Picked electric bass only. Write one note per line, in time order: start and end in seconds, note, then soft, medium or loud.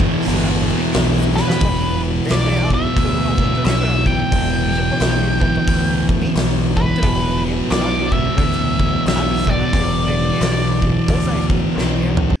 0.27 0.72 G1 loud
0.95 1.40 B1 medium
1.61 2.18 E1 medium
2.30 2.86 B1 medium
2.97 3.53 D2 medium
3.65 4.22 B1 medium
4.32 4.89 E1 medium
5.01 5.57 B1 medium
5.68 6.24 D2 medium
6.35 6.92 B1 medium
7.03 7.60 E1 loud
7.71 8.27 B1 medium
8.38 8.95 D2 medium
9.06 9.62 B1 medium
9.73 10.30 E1 loud
10.41 10.98 B1 medium
11.09 11.65 D2 medium
11.76 12.33 B1 medium